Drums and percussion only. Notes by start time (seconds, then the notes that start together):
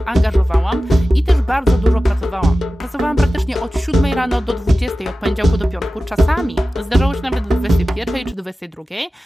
0.15 bombo low, djembe tone, djembe bass, low conga, shekere
0.34 cowbell, djembe bass
0.54 bombo rim, djembe slap, djembe bass
0.72 bombo rim, cowbell, djembe tone, high conga
0.90 bombo rim, bombo low, cowbell, djembe tone, djembe bass, low conga, shekere
1.10 djembe slap, djembe bass
1.29 cowbell, djembe slap, djembe bass, shekere
1.48 bombo rim, high conga, djembe tone
1.67 bombo low, cowbell, djembe tone, djembe bass, low conga, shekere
1.86 bombo rim, cowbell, high conga, djembe bass
2.05 djembe slap, djembe bass, shekere
2.23 cowbell, djembe slap, djembe tone, high conga
2.42 bombo low, djembe bass, low conga, shekere
2.61 cowbell
2.80 bombo rim, djembe slap
2.99 bombo rim, cowbell, djembe tone, high conga
3.17 bombo rim, bombo low, cowbell, djembe bass, low conga, shekere
3.36 djembe slap, djembe tone
3.56 cowbell, djembe slap, shekere
3.74 bombo rim, djembe tone, high conga
3.76 djembe tone
3.94 bombo low, cowbell, low conga, djembe bass, shekere
4.12 bombo rim, cowbell, high conga
4.31 djembe slap, djembe tone, shekere
4.49 cowbell, djembe slap, djembe tone, high conga
4.67 bombo low, djembe tone, djembe bass, low conga, shekere
4.88 cowbell
5.06 bombo rim, djembe slap
5.25 bombo rim, cowbell, djembe tone, high conga
5.43 bombo rim, bombo low, cowbell, djembe bass, low conga, shekere
5.64 djembe slap, djembe tone
5.82 cowbell, djembe slap
6.00 bombo rim, high conga, djembe tone
6.19 bombo low, cowbell, djembe slap, high conga, djembe tone, low conga, djembe bass, shekere
6.37 cowbell, djembe slap, high conga, shekere
6.57 djembe slap, djembe tone
6.75 bombo rim, cowbell, djembe slap, high conga, djembe tone
6.94 bombo rim, bombo low, djembe tone, low conga, djembe bass, shekere
7.13 bombo rim, cowbell
7.32 bombo rim, djembe slap, djembe tone
7.50 bombo rim, cowbell, djembe tone, high conga
7.69 bombo rim, bombo low, cowbell, high conga, low conga, djembe bass, shekere
7.88 djembe slap, low conga
8.07 bombo rim, cowbell, djembe slap, high conga, shekere
8.26 bombo rim, djembe slap, high conga, djembe tone